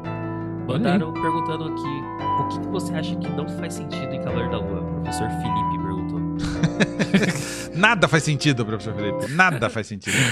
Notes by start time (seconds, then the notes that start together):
Already playing: A3 B3 E4 A4 B4 C5 G5
0.04 A1 A2 E5 A5
0.23 E4
0.41 G3
0.58 F#3
0.78 G3
0.97 B3
1.15 E4 B5 D6
1.32 B3
1.50 G4
1.68 E4
1.84 G3 A5 C6
2.02 B3
2.19 G1 G2 G5 B5
2.37 A3
2.54 F3
2.72 E3
2.89 F3
3.08 G3
3.24 A3 D5 G5
3.41 G3
3.58 F4
3.75 A3
3.91 F3 C5 E5
4.11 G3
4.28 E1 E2 B4 D5
4.49 D4
4.67 E3
4.87 D3
5.05 E3 F#5 A5
5.25 G3
5.44 D4 G5 B5
5.62 G3
5.79 E4
5.97 D4
6.16 E3
6.36 G3
6.55 A#1 A#2 A#4 D5
6.76 F4
6.97 G#3
7.18 G3
7.38 G#3
7.58 C4
7.79 F4
7.98 C4
8.19 G#4
8.40 F4
8.60 G#3
8.79 C4
8.83 C3 E3
8.91 G3 D4
8.98 E4 G4 C5